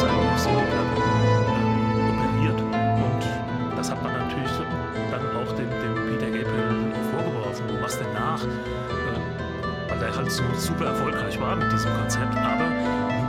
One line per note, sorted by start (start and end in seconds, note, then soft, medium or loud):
0.00 0.40 E1 medium
0.00 0.36 E2 medium
0.00 0.40 E2 medium
0.00 0.42 A3 medium
0.00 0.42 C4 medium
0.00 0.43 E4 medium
0.07 0.20 B4 medium
0.07 0.12 B5 loud
0.20 0.29 C4 medium
0.20 0.45 A4 medium
0.20 0.44 A4 medium
0.20 0.45 A5 loud
0.41 0.90 E1 medium
0.41 0.92 G#3 medium
0.41 0.93 D4 medium
0.41 0.93 E4 medium
0.41 0.58 G#4 medium
0.45 0.87 E2 medium
0.45 0.90 E2 medium
0.45 0.55 D4 medium
0.45 0.58 G#4 medium
0.45 0.58 G#5 loud
0.58 0.70 A4 medium
0.58 0.71 A5 medium
0.70 0.80 D4 medium
0.70 0.95 B4 medium
0.70 0.94 B4 medium
0.70 0.80 B5 loud
0.91 2.93 A3 medium
0.91 2.93 C4 medium
0.91 2.94 E4 medium
0.96 1.41 A1 medium
0.96 1.41 A2 medium
0.96 1.38 A2 medium
0.96 1.04 C4 medium
0.96 1.43 B4 loud
0.96 1.46 B4 loud
0.96 1.47 B5 loud
1.21 1.29 C4 medium
1.46 1.92 A1 medium
1.46 1.91 A2 medium
1.46 1.89 A2 medium
1.46 1.55 C4 medium
1.46 2.74 A4 medium
1.46 2.70 A4 medium
1.46 2.74 A5 medium
1.71 1.79 C4 medium
1.97 2.42 A1 medium
1.97 2.39 A2 medium
1.97 2.42 A2 medium
1.97 2.05 C4 medium
2.23 2.31 C4 medium
2.48 2.93 A1 medium
2.48 2.90 A2 medium
2.48 2.93 A2 medium
2.48 2.56 C4 medium
2.73 2.81 C4 medium
2.73 2.97 F4 medium
2.96 3.07 E1 soft
2.96 3.21 E2 soft
2.96 3.07 E2 soft
2.96 4.91 B3 soft
2.96 3.23 B3 soft
2.96 4.92 E4 soft
2.96 3.23 E4 soft
2.96 3.21 G4 soft
2.96 3.23 E5 soft
3.22 3.32 E1 soft
3.22 3.32 E2 soft
3.22 3.46 E2 soft
3.22 3.47 B3 soft
3.22 3.47 E4 soft
3.22 3.46 C5 medium
3.22 3.47 E5 soft
3.48 3.56 E1 soft
3.48 3.71 E2 soft
3.48 3.57 E2 soft
3.48 3.72 B3 soft
3.48 3.72 E4 soft
3.48 3.59 B4 medium
3.48 3.72 E5 soft
3.60 3.72 A4 soft
3.71 3.81 E1 soft
3.71 3.81 E2 soft
3.71 3.96 E2 soft
3.71 3.97 B3 soft
3.71 3.98 E4 soft
3.71 3.95 G4 medium
3.71 3.97 E5 soft
3.96 4.06 E1 soft
3.96 4.20 E2 soft
3.96 4.06 E2 soft
3.96 4.21 B3 soft
3.96 4.21 E4 soft
3.96 4.08 B4 medium
3.96 4.22 E5 soft
4.08 4.21 A4 medium
4.20 4.30 E1 soft
4.20 4.45 E2 soft
4.20 4.31 E2 soft
4.20 4.46 B3 soft
4.20 4.45 E4 soft
4.20 4.44 G4 medium
4.20 4.47 E5 soft
4.45 4.55 E1 soft
4.45 4.70 E2 soft
4.45 4.55 E2 soft
4.45 4.71 B3 soft
4.45 4.70 E4 soft
4.45 4.69 A4 medium
4.45 4.71 E5 soft
4.71 4.80 E1 soft
4.71 4.95 E2 soft
4.71 4.80 E2 soft
4.71 4.97 B3 soft
4.71 4.95 E4 soft
4.71 4.94 B4 medium
4.71 4.96 E5 soft
4.92 6.88 A3 soft
4.92 6.89 C4 soft
4.92 6.90 E4 soft
4.92 5.19 E4 soft
4.92 5.19 C5 medium
4.97 5.05 A1 soft
4.97 5.05 A2 soft
4.97 5.19 A2 soft
4.97 5.21 A3 soft
4.97 5.21 E5 soft
5.20 5.30 A1 soft
5.20 5.30 A2 soft
5.20 5.44 A2 soft
5.20 5.46 A3 soft
5.20 5.45 E4 soft
5.20 5.44 A4 medium
5.20 5.45 E5 soft
5.46 5.55 A1 soft
5.46 5.69 A2 soft
5.46 5.55 A2 soft
5.46 5.71 A3 soft
5.46 5.69 E4 soft
5.46 5.69 B4 medium
5.46 5.71 E5 soft
5.71 5.80 A1 soft
5.71 5.94 A2 soft
5.71 5.79 A2 soft
5.71 5.95 A3 soft
5.71 5.95 E4 soft
5.71 5.94 C5 medium
5.71 5.95 E5 soft
5.96 6.05 A1 soft
5.96 6.18 A2 soft
5.96 6.04 A2 soft
5.96 6.20 A3 soft
5.96 6.19 E4 soft
5.96 6.31 D5 medium
5.96 6.20 E5 soft
6.20 6.29 A1 soft
6.20 6.43 A2 soft
6.20 6.29 A2 soft
6.20 6.45 A3 soft
6.20 6.44 E4 soft
6.20 6.45 E5 soft
6.33 6.44 C5 medium
6.45 6.53 A1 soft
6.45 6.68 A2 soft
6.45 6.54 A2 soft
6.45 6.69 A3 soft
6.45 6.69 E4 soft
6.45 6.57 B4 medium
6.45 6.69 E5 soft
6.58 6.69 A4 medium
6.70 6.78 A1 soft
6.70 6.92 A2 soft
6.70 6.79 A2 soft
6.70 6.94 A3 soft
6.70 6.94 E4 soft
6.70 6.93 G4 medium
6.70 6.94 E5 soft
6.92 7.02 B1 medium
6.92 7.17 B2 soft
6.92 7.03 B2 medium
6.92 8.85 A3 soft
6.92 7.18 A3 soft
6.92 7.17 B3 soft
6.92 8.86 D#4 soft
6.92 7.18 B4 medium
6.92 7.17 D#5 soft
7.18 7.27 B1 soft
7.18 7.41 B2 soft
7.18 7.28 B2 soft
7.18 7.43 A3 soft
7.18 7.42 B3 soft
7.18 7.43 D#5 soft
7.18 7.42 E5 medium
7.43 7.52 B1 soft
7.43 7.52 B2 soft
7.43 7.66 B2 soft
7.43 7.68 A3 soft
7.43 7.68 B3 soft
7.43 7.55 D#5 medium
7.43 7.68 D#5 soft
7.56 7.68 B4 medium
7.68 7.77 B1 soft
7.68 7.76 B2 soft
7.68 7.91 B2 soft
7.68 7.92 A3 soft
7.68 7.91 B3 soft
7.68 7.91 A4 medium
7.68 7.91 D#5 soft
7.92 8.01 B1 soft
7.92 8.15 B2 soft
7.92 8.00 B2 soft
7.92 8.17 A3 soft
7.92 8.16 B3 soft
7.92 8.03 C5 medium
7.92 8.17 D#5 soft
8.03 8.16 B4 medium
8.16 8.25 B1 soft
8.16 8.26 B2 soft
8.16 8.40 B2 soft
8.16 8.41 A3 soft
8.16 8.41 B3 soft
8.16 8.40 A4 medium
8.16 8.40 D#5 soft
8.41 8.50 B1 soft
8.41 8.64 B2 soft
8.41 8.50 B2 medium
8.41 8.65 A3 soft
8.41 8.65 B3 soft
8.41 8.64 B4 medium
8.41 8.66 D#5 soft
8.66 8.75 B1 soft
8.66 8.88 B2 soft
8.66 8.75 B2 soft
8.66 8.91 A3 soft
8.66 8.90 B3 soft
8.66 8.89 C5 medium
8.66 8.91 D#5 soft
8.88 8.99 E1 medium
8.88 9.13 E2 soft
8.88 8.99 E2 medium
8.88 9.14 G3 soft
8.88 10.82 B3 soft
8.88 9.15 B3 soft
8.88 10.83 E4 soft
8.88 9.13 D5 medium
8.88 9.14 E5 medium
9.15 9.24 E1 soft
9.15 9.23 E2 soft
9.15 9.37 E2 soft
9.15 9.39 G3 soft
9.15 9.38 B3 soft
9.15 9.38 B4 medium
9.15 9.37 E5 soft
9.39 9.48 E1 medium
9.39 9.47 E2 soft
9.39 9.62 E2 soft
9.39 9.64 G3 soft
9.39 9.64 B3 soft
9.39 9.62 C5 medium
9.39 9.62 E5 soft
9.63 9.73 E1 soft
9.63 9.87 E2 soft
9.63 9.72 E2 soft
9.63 9.88 G3 soft
9.63 9.89 B3 soft
9.63 9.87 D5 medium
9.63 9.87 E5 soft
9.88 9.98 E1 medium
9.88 9.97 E2 medium
9.88 10.11 E2 soft
9.88 10.13 G3 soft
9.88 10.14 B3 soft
9.88 10.11 E5 soft
9.88 10.23 E5 medium
10.12 10.22 E1 soft
10.12 10.21 E2 medium
10.12 10.36 E2 soft
10.12 10.37 G3 soft
10.12 10.38 B3 soft
10.12 10.35 E5 soft
10.26 10.37 D5 medium
10.37 10.46 E1 medium
10.37 10.60 E2 soft
10.37 10.46 E2 medium
10.37 10.62 G3 soft
10.37 10.62 B3 soft
10.37 10.49 C5 medium
10.37 10.60 E5 soft
10.50 10.62 B4 medium
10.62 10.71 E1 soft
10.62 10.85 E2 soft
10.62 10.71 E2 soft
10.62 10.87 G3 soft
10.62 10.87 B3 soft
10.62 10.85 E5 soft
10.82 11.81 A3 soft
10.82 11.81 C4 soft
10.82 11.82 E4 soft
10.82 11.10 A4 medium
10.82 11.81 E5 medium
10.87 12.81 A1 medium
10.87 12.80 A2 soft
10.87 12.81 A2 medium
10.87 11.82 A3 soft
10.87 11.83 C4 medium
11.12 11.35 D5 medium
11.37 11.48 C5 medium
11.49 11.60 B4 medium
11.61 11.84 A4 medium
11.82 12.79 B3 soft
11.82 13.28 B3 medium
11.82 12.80 D4 soft
11.82 12.81 F4 soft
11.86 13.28 D4 medium
11.86 12.09 C5 medium
11.86 13.28 F5 medium
12.11 12.34 D5 medium
12.36 12.47 E5 medium
12.48 12.60 F5 medium
12.59 12.83 D5 medium
12.80 13.28 B3 soft
12.80 13.28 D4 soft
12.80 13.28 F4 soft
12.84 13.28 G#1 medium
12.84 13.28 G#2 soft
12.84 13.28 G#2 medium
12.84 13.08 B4 medium
13.10 13.28 E5 medium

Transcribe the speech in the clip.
seinen Soloplatten äh, operiert. Und das hat man natürlich dann auch dem, dem Peter Gabriel vorgeworfen. Du machst den nach. Äh, weil der halt so super erfolgreich war mit diesem Konzept. Aber nun